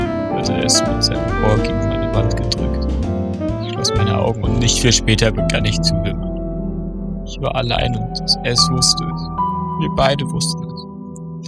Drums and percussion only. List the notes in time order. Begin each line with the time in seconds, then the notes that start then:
0.01 ride
0.43 hi-hat pedal, ride
0.71 ride
0.85 ride
1.14 snare
1.28 hi-hat pedal, ride
1.56 snare, ride
2.13 hi-hat pedal, ride
2.43 ride
2.58 ride
2.88 snare
3.02 hi-hat pedal, ride
3.33 ride
3.48 ride
3.95 hi-hat pedal, ride
4.44 kick, crash
4.77 cymbal swell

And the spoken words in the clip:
hatte es mit seinem Ohr gegen meine Wand gedrückt. Ich schloss meine Augen und nicht viel später begann ich zu wimmern. Ich war allein und es wusste es. Wir beide wussten es.